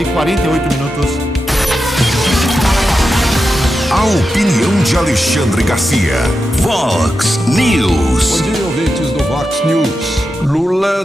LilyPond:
<<
  \new Staff \with { instrumentName = "Alto saxophone" } { \time 4/4 \key bes \major \tempo 4 = 92 f'2 r2 | r4 g'8 c''8 bes'8 bes'4 c''8~ | c''8 r2 r8 g'8 a'8~ | a'4 bes'8 c''8 d''4 bes'4 | }
  \new Staff \with { instrumentName = "Clean electric guitar" } { \time 4/4 \key bes \major <d' a' c''>16 r16 <d' a' c''>16 <d' a' c''>16 r16 <d' a' c''>16 <d' a' c''>16 r8. <d' a' c''>16 r8 <d' a' c''>16 <f' g' c''>16 r16 | <f' g' c''>16 r16 <f' g' c''>16 <f' g' c''>16 r16 <f' g' c''>16 <f' g' c''>16 r16 <f' g' c''>16 r8 <f' g' c''>16 r16 <bes fes' aes'>16 <bes fes' aes'>16 r16 | <bes ees' g'>16 r16 <bes ees' g'>16 <bes ees' g'>16 r16 <bes ees' g'>16 <bes ees' g'>16 r8. <bes ees' g'>16 r8. <bes ees' g'>16 r16 | <d' a' c''>16 r16 <d' a' c''>16 <d' a' c''>16 r16 <d' a' c''>16 <d' a' c''>16 r8. <d' a' c''>16 r8 <d' a' c''>16 <d' a' c''>16 r16 | }
  \new Staff \with { instrumentName = "FM electric piano" } { \time 4/4 \key bes \major << { r2 r8 <d' bes'>16 c''8 <f' d''>8 r16 | r1 | r1 | r1 | } \\ { <c' d' f' a'>8 <c' d' f' a'>4 <c' d' f' a'>4. r8 <bes c' f' g'>8~ | <bes c' f' g'>8 <bes c' f' g'>4 <bes c' f' g'>4. <bes des' fes' aes'>4 | <bes c' ees' g'>8 <bes c' ees' a' bes'>4 <c' ees' g' bes'>4. r4 | <a c' d' f'>8 <a c' d' f'>4 <a c' d' f'>4. r4 | } >> }
  \new Staff \with { instrumentName = "Tine electric piano" } { \clef bass \time 4/4 \key bes \major bes,,8 bes,,8. r16 d,8 r8 c,8 d,8 ees,8~ | ees,8. ees,8 r16 ees,8 f,8 r8 ges,16 aes,16 ees,16 fes,16 | f,8 f,8. r16 a,8 r8 g,8 a,8 a,,8 | bes,,8. bes,,8 r16 c,8 a,,8 r8. bes,,16 aes,,16 a,,16 | }
  \new DrumStaff \with { instrumentName = "Drums" } \drummode { \time 4/4 hh8 <hh bd>16 hh16 <hh sn>16 hh16 <hh bd>16 hh16 <hh bd>16 hh16 hh16 hh16 <hh sn>16 hh16 <hh bd>16 hh16 | <hh bd>16 hh16 <hh bd>16 <hh sn>16 <hh sn>16 hh16 <hh bd sn>16 hh16 <hh bd>8 hh16 hh16 <hh sn>16 sn16 <hh bd>16 hh16 | hh16 hh16 <hh bd>16 hh16 <hh sn>8 <hh bd>16 hh16 <hh bd>16 hh16 hh16 hh16 sn16 tommh16 toml16 tomfh16 | <hh bd>16 hh16 <hh bd>16 hh16 <hh sn>8 <hh bd sn>16 hh16 <hh bd>16 hh16 hh16 hh16 <hh sn>16 <hh sn>16 <hh bd>16 hh16 | }
>>